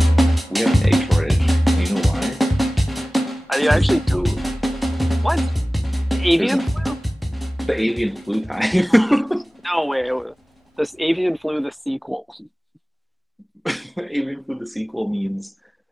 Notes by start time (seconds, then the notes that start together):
Already playing: D#2
0.00 snare, closed hi-hat
0.18 snare, closed hi-hat
0.28 snare
0.37 closed hi-hat
0.55 closed hi-hat
0.66 snare
0.74 A#1, kick, closed hi-hat
0.84 kick
0.92 snare, closed hi-hat
1.11 kick, closed hi-hat
1.30 D#2, kick, closed hi-hat
1.40 snare
1.48 snare, closed hi-hat
1.67 snare, closed hi-hat
1.77 snare
1.85 closed hi-hat
1.95 snare
2.03 kick, closed hi-hat
2.14 snare
2.22 snare, closed hi-hat
2.32 closed hi-hat
2.41 snare, closed hi-hat
2.50 kick
2.59 snare, closed hi-hat
2.77 kick, closed hi-hat
2.88 snare
2.96 snare, closed hi-hat
3.14 snare, closed hi-hat
3.26 snare
3.52 closed hi-hat
3.62 snare
3.70 kick, closed hi-hat
3.81 kick
3.89 snare, closed hi-hat
4.07 D#1, kick, closed hi-hat
4.25 kick, closed hi-hat
4.37 snare
4.44 snare, closed hi-hat
4.63 snare, closed hi-hat
4.73 snare
4.81 D#2, snare, closed hi-hat
4.92 snare
5.00 D#2, snare, closed hi-hat
5.10 snare, closed hi-hat
5.19 snare
5.29 closed hi-hat
5.37 snare, closed hi-hat
5.47 snare
5.55 A#1, closed hi-hat
5.74 C#2, kick, closed hi-hat
5.84 snare
5.93 snare, closed hi-hat
6.11 snare, closed hi-hat
6.21 snare
6.31 closed hi-hat
6.49 closed hi-hat
6.59 snare
6.67 G#1, kick, closed hi-hat
6.77 kick
6.85 snare, closed hi-hat
7.04 kick, closed hi-hat
7.22 C#2, kick, closed hi-hat
7.33 snare
7.41 snare, closed hi-hat
7.59 snare, closed hi-hat
7.70 snare
7.77 closed hi-hat
7.87 snare
7.96 kick, closed hi-hat
8.06 snare
8.16 snare, closed hi-hat
8.25 closed hi-hat
8.33 snare, closed hi-hat
8.44 kick
8.52 snare, closed hi-hat
8.71 kick, closed hi-hat
8.80 snare
8.89 snare, closed hi-hat
9.07 snare, closed hi-hat
9.17 snare
9.27 closed hi-hat
9.36 snare
9.44 closed hi-hat
9.54 snare
9.63 snare, closed hi-hat
9.73 snare, closed hi-hat
9.82 closed hi-hat
9.91 snare, closed hi-hat
10.00 G#1, snare
10.10 closed hi-hat
10.18 kick, closed hi-hat
10.29 snare
10.36 snare, closed hi-hat
10.47 snare, closed hi-hat
10.56 snare, closed hi-hat
10.65 snare, closed hi-hat
10.74 C#2, snare, closed hi-hat
10.83 snare, closed hi-hat
10.92 C#2, snare, closed hi-hat
11.02 snare, closed hi-hat
11.11 snare, closed hi-hat
11.20 snare, closed hi-hat
11.29 snare, closed hi-hat
11.39 kick
11.47 B1, snare, closed hi-hat
11.58 snare, closed hi-hat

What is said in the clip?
we have an egg shortage. And you know why? I actually flu. What? Avian flu? The avian flu, Ty. No way. This avian flu, the sequel. avian flu, the sequel means